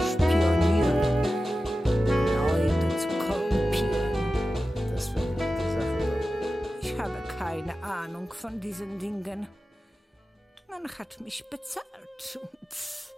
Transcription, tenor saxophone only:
0, 0, Header, 1, 2, 480
1, 0, Start_track
1, 0, Key_signature, 3, "major"
1, 0, Tempo, 414079
1, 223, Time_signature, 4, 2, 24, 8
1, 15152, End_track
2, 0, Start_track
2, 0, Title_t, "Tenor saxophone"
2, 0, Program_c, 0, 66
2, 0, Note_on_c, 0, 66, 107
2, 186, Note_off_c, 0, 66, 0
2, 251, Note_on_c, 0, 64, 90
2, 965, Note_on_c, 0, 62, 77
2, 982, Note_off_c, 0, 64, 0
2, 1434, Note_off_c, 0, 62, 0
2, 2434, Note_on_c, 0, 61, 85
2, 2900, Note_on_c, 0, 62, 77
2, 2917, Note_off_c, 0, 61, 0
2, 3135, Note_on_c, 0, 64, 85
2, 3152, Note_off_c, 0, 62, 0
2, 3846, Note_on_c, 0, 68, 99
2, 3864, Note_off_c, 0, 64, 0
2, 4799, Note_on_c, 0, 67, 84
2, 4817, Note_off_c, 0, 68, 0
2, 5272, Note_off_c, 0, 67, 0
2, 6264, Note_on_c, 0, 64, 97
2, 6994, Note_on_c, 0, 68, 100
2, 7011, Note_off_c, 0, 64, 0
2, 7929, Note_off_c, 0, 68, 0
2, 8185, Note_on_c, 0, 66, 98
2, 8838, Note_off_c, 0, 66, 0
2, 8897, Note_on_c, 0, 68, 99
2, 9794, Note_off_c, 0, 68, 0
2, 10102, Note_on_c, 0, 61, 90
2, 10582, Note_on_c, 0, 62, 79
2, 10600, Note_off_c, 0, 61, 0
2, 10810, Note_on_c, 0, 64, 86
2, 10827, Note_off_c, 0, 62, 0
2, 11060, Note_on_c, 0, 61, 83
2, 11077, Note_off_c, 0, 64, 0
2, 11522, Note_off_c, 0, 61, 0
2, 11782, Note_on_c, 0, 57, 80
2, 11987, Note_off_c, 0, 57, 0
2, 12017, Note_on_c, 0, 59, 83
2, 12481, Note_on_c, 0, 61, 79
2, 12499, Note_off_c, 0, 59, 0
2, 12728, Note_on_c, 0, 62, 75
2, 12746, Note_off_c, 0, 61, 0
2, 13436, Note_off_c, 0, 62, 0
2, 15152, End_track
0, 0, End_of_file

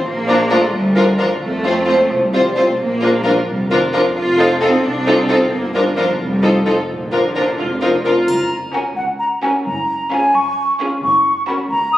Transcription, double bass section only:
0, 0, Header, 1, 2, 480
1, 0, Start_track
1, 0, Key_signature, -2, "major"
1, 0, Tempo, 456621
1, 48, Time_signature, 6, 3, 24, 8
1, 8706, Key_signature, 6, "major"
1, 12585, End_track
2, 0, Start_track
2, 0, Title_t, "Double bass section"
2, 0, Program_c, 0, 48
2, 54, Note_on_c, 0, 34, 68
2, 644, Note_off_c, 0, 34, 0
2, 762, Note_on_c, 0, 38, 71
2, 1359, Note_off_c, 0, 38, 0
2, 1480, Note_on_c, 0, 41, 59
2, 2085, Note_off_c, 0, 41, 0
2, 2201, Note_on_c, 0, 36, 59
2, 2807, Note_off_c, 0, 36, 0
2, 2930, Note_on_c, 0, 34, 55
2, 3532, Note_off_c, 0, 34, 0
2, 3651, Note_on_c, 0, 29, 57
2, 4251, Note_off_c, 0, 29, 0
2, 4376, Note_on_c, 0, 29, 64
2, 4971, Note_off_c, 0, 29, 0
2, 5086, Note_on_c, 0, 36, 66
2, 5681, Note_off_c, 0, 36, 0
2, 5800, Note_on_c, 0, 31, 64
2, 6396, Note_off_c, 0, 31, 0
2, 6512, Note_on_c, 0, 29, 57
2, 7121, Note_off_c, 0, 29, 0
2, 7249, Note_on_c, 0, 34, 54
2, 7856, Note_off_c, 0, 34, 0
2, 7977, Note_on_c, 0, 29, 47
2, 8586, Note_off_c, 0, 29, 0
2, 8699, Note_on_c, 0, 30, 49
2, 9151, Note_off_c, 0, 30, 0
2, 10150, Note_on_c, 0, 30, 48
2, 10599, Note_off_c, 0, 30, 0
2, 11586, Note_on_c, 0, 30, 51
2, 12027, Note_off_c, 0, 30, 0
2, 12585, End_track
0, 0, End_of_file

